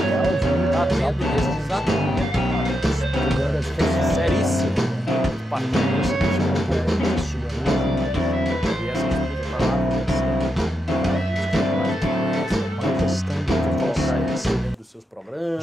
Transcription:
Already playing: G2 A2 G3 B3 C#4
0.00 C#5
0.24 kick, snare, ride
0.42 E2 A2 G3 B3 C#4, kick, snare, ride
0.73 snare, ride
0.89 C#2, snare, ride
1.21 A2 G3 B3 C#4, snare, ride
1.25 A5
1.38 A1, kick, snare, ride
1.69 A5, snare, ride
1.86 G1 A2 G3 B3 C#4 G#5, snare, ride
2.05 G5
2.17 F5, kick, snare, ride
2.34 B1 A2 G3 B3 C#4 G5, kick, ride
2.53 F5
2.65 C5, snare, ride
2.82 C#2 A4, snare, ride
3.01 C5
3.13 A2 G3 B3 C#4 C5, snare, ride
3.31 D2, kick, ride
3.62 snare, ride
3.79 E2 D3 F#3 C4 E4 C5 F5, snare, ride
3.97 A4 D5
4.10 D5, kick, snare, ride
4.27 F#2 D3 F#3 C4 E4, kick, ride
4.59 snare, ride
4.76 B2, snare, ride
5.07 D3 F#3 C4 E4, snare, ride
5.24 A2, kick, snare, ride
5.56 snare, ride
5.72 G2 A2 G3 B3 C#4 C#5 F5, snare, ride
5.91 G4 C5
6.04 C#5, kick, snare, ride
6.20 F#2 A2 G3 B3 C#4, kick, snare
6.38 snare
6.54 snare
6.69 E2, snare
6.87 snare
7.00 A2 G3 B3 C#4, snare
7.18 D2, kick, ride
7.49 snare, ride
7.65 C2 D3 F#3 C4 E4 D5, kick, snare, ride
7.97 snare, ride
8.14 E2 D3 F#3 C4 E4, kick, ride
8.34 E5
8.46 snare, ride
8.50 B4
8.63 A1 C5, kick, snare, ride
8.94 D3 F#3 C4 E4, snare, ride
9.11 D2, kick, ride
9.43 snare, ride
9.59 B1 D3 F#3 C4 E4, kick, snare, ride
9.91 snare, ride
10.08 C2 D3 F#3 C4 E4, kick, snare, ride
10.40 snare, ride
10.56 E2, kick, snare, ride
10.87 D3 F#3 C4 E4, snare, ride
11.04 F#2, kick, snare, ride
11.09 E5
11.36 snare, ride
11.53 G2 D3 F#3 C4 E4, kick, snare, ride
11.58 D5
11.73 B4
11.85 snare, ride
11.89 A4
12.01 A2 D3 F#3 C4 E4, kick, ride
12.06 A4
12.33 snare, ride
12.50 G2, kick, snare, ride
12.81 D3 F#3 C4 E4, snare, ride
12.99 F#2, kick, ride
13.30 snare, ride
13.48 E2 D3 F#3 C4 E4, kick, snare, ride
13.79 muted fingered electric bass stroke, snare, ride
13.96 D2 D3 F#3 C4 E4, kick, snare, ride
14.27 muted fingered electric bass stroke, snare, ride
14.44 B1, kick, snare, ride

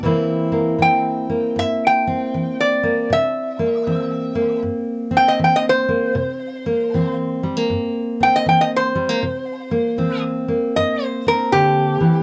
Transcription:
0.03 C3 E3 A#3 C4 E4
0.52 A#3
0.79 E3 C4 G5
1.30 A#3
1.56 G2 E5
1.87 G5
2.07 C4
2.34 E3
2.60 D5
2.83 A#3
3.10 C3 E5
3.59 A#3
3.87 E3 C4
4.35 A#3
4.63 G2
5.11 C4
5.17 G5
5.28 D#5
5.39 E3
5.44 G5
5.56 D#5
5.69 C5
5.89 A#3
6.15 C3
6.66 A#3
6.94 E3 C4
7.43 G3
7.57 A#3
7.70 G2
8.20 C4 G5
8.36 D#5
8.46 E3 G5
8.61 D#5
8.76 C5
8.95 G3
9.09 A#3
9.23 C3
9.71 A#3
9.98 E3 C4
10.48 A#3
10.76 G2 D#5
11.03 C5
11.27 C4 A#4
11.52 D3 G4
12.00 E3

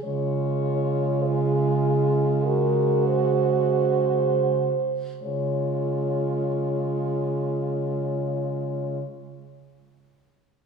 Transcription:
0.04 C#3 G#3 F4 C#5
1.23 G#4
2.44 F#4 A#4
3.07 C5
5.22 C#3 G#3 F4 C#5

